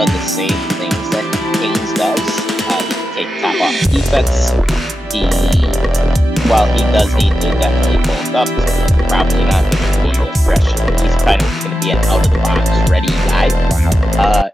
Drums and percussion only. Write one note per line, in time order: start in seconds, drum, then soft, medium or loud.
0.07 kick loud
0.07 snare medium
0.07 closed hi-hat medium
0.28 open hi-hat medium
0.49 kick medium
0.49 snare medium
0.49 closed hi-hat medium
0.70 snare medium
0.70 closed hi-hat medium
0.91 kick medium
0.91 snare medium
0.91 closed hi-hat medium
1.12 snare medium
1.12 closed hi-hat medium
1.33 kick loud
1.33 snare medium
1.33 closed hi-hat medium
1.54 snare medium
1.54 closed hi-hat medium
1.75 kick loud
1.75 snare medium
1.75 closed hi-hat medium
1.96 snare medium
1.96 open hi-hat medium
2.17 kick loud
2.17 snare medium
2.17 closed hi-hat medium
2.28 snare medium
2.38 snare loud
2.38 closed hi-hat medium
2.49 snare medium
2.59 kick medium
2.59 snare medium
2.59 closed hi-hat medium
2.70 snare medium
2.80 snare loud
2.80 closed hi-hat medium
2.91 snare medium
3.43 high tom medium
3.54 high tom medium
3.64 mid tom medium
3.75 mid tom medium
3.85 kick loud
3.85 closed hi-hat medium
3.85 crash loud
3.96 cross-stick soft
4.06 closed hi-hat medium
4.17 cross-stick medium
4.27 closed hi-hat medium
4.48 closed hi-hat medium
4.69 snare loud
4.69 closed hi-hat medium
4.90 closed hi-hat medium
5.11 closed hi-hat medium
5.32 cross-stick medium
5.32 open hi-hat loud
5.52 kick loud
5.52 closed hi-hat medium
5.63 cross-stick soft
5.74 closed hi-hat medium
5.84 cross-stick medium
5.95 closed hi-hat medium
6.15 kick medium
6.15 closed hi-hat medium
6.36 snare loud
6.36 closed hi-hat medium
6.57 closed hi-hat medium
6.78 closed hi-hat medium
6.99 kick medium
6.99 open hi-hat loud
7.20 kick loud
7.20 closed hi-hat medium
7.31 cross-stick soft
7.41 closed hi-hat medium
7.52 cross-stick medium
7.62 closed hi-hat medium
7.83 closed hi-hat medium
8.04 snare loud
8.04 closed hi-hat medium
8.25 closed hi-hat medium
8.46 closed hi-hat medium
8.67 cross-stick medium
8.67 open hi-hat medium
8.88 kick loud
8.88 closed hi-hat medium
8.99 cross-stick medium
9.09 closed hi-hat medium
9.20 cross-stick medium
9.30 closed hi-hat medium
9.51 kick medium
9.51 open hi-hat medium
9.72 snare loud
9.72 closed hi-hat medium
9.93 closed hi-hat medium
10.14 closed hi-hat medium
10.35 kick medium
10.35 open hi-hat medium
10.56 kick loud
10.56 closed hi-hat medium
10.67 cross-stick medium
10.77 closed hi-hat soft
10.88 cross-stick medium
10.98 closed hi-hat medium
11.19 closed hi-hat medium
11.40 snare loud
11.40 closed hi-hat medium
11.61 closed hi-hat medium
11.82 closed hi-hat medium
12.03 cross-stick medium
12.03 open hi-hat medium
12.24 kick loud
12.24 closed hi-hat medium
12.35 cross-stick medium
12.45 closed hi-hat medium
12.56 cross-stick medium
12.66 closed hi-hat medium
12.87 kick medium
12.87 closed hi-hat medium
13.08 snare loud
13.08 closed hi-hat medium
13.29 closed hi-hat medium
13.50 closed hi-hat medium
13.71 kick medium
13.71 open hi-hat medium
13.92 kick loud
13.92 closed hi-hat medium
14.03 cross-stick medium
14.13 closed hi-hat soft
14.24 cross-stick medium
14.34 closed hi-hat medium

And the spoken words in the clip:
of the same things that Haynes does. Uh, he could take top off the defense. He, while he does need to definitely bulk up, he's probably not going to be a fresh. He's probably not going to be an out of the box ready guy. Uh,